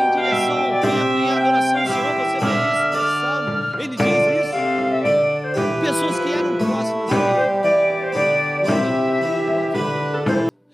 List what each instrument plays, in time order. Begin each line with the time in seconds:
Already playing: harpsichord B2 G4 D5, trombone B2, viola G5, recorder G5
0.20 viola F5
0.32 viola E5, frame drum
0.57 frame drum
0.72 viola D5
0.82 harpsichord C3 G4 C5, trombone C3, viola E5, recorder G5, frame drum
1.37 viola G5, recorder G5
1.76 viola F5
1.86 harpsichord E3 G4 C5, trombone E3, viola E5, recorder G5, frame drum
2.16 frame drum
2.39 harpsichord D3 D4 A4, trombone D3, viola E5, recorder F6, frame drum
2.92 harpsichord D4 A4, viola D5, recorder F6
3.47 frame drum
3.73 frame drum
3.97 harpsichord D3 D4 A4, trombone D3, viola F4, recorder D5, frame drum
4.27 viola A4
4.52 harpsichord C3, trombone C3, recorder F5
4.78 frame drum
4.91 recorder E5
5.03 trombone D3, harpsichord D3, recorder D5, frame drum
5.44 recorder C5
5.54 trombone E3, harpsichord E3 G4, viola G4, recorder B4, frame drum
5.82 viola E4
6.08 harpsichord F3, trombone F3
6.35 frame drum
6.60 harpsichord A3, trombone A3, viola E4, frame drum
7.08 harpsichord G3 B3 G4, trombone G3, viola G4, frame drum
7.13 recorder B4
7.37 recorder C5
7.63 harpsichord E3, trombone E3, recorder D5
7.90 frame drum
8.03 recorder C5
8.12 harpsichord D3 B3 G4, trombone D3, recorder D5, frame drum
8.64 harpsichord C3 C4 E4 G4, viola G4, frame drum
8.69 trombone C3, recorder E5
9.20 trombone E3, harpsichord E3, viola G4
9.48 frame drum
9.74 trombone D3, harpsichord D3, viola B4, frame drum
10.13 viola A4
10.25 harpsichord E3, trombone E3, viola A4, recorder C5, frame drum